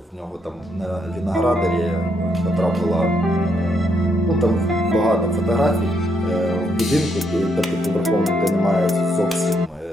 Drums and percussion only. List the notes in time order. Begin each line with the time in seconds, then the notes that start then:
6.79 closed hi-hat, crash
7.21 closed hi-hat
7.63 finger snap, closed hi-hat
7.84 closed hi-hat
8.05 closed hi-hat
8.26 closed hi-hat
8.47 closed hi-hat
8.89 closed hi-hat
9.31 finger snap, closed hi-hat
9.52 closed hi-hat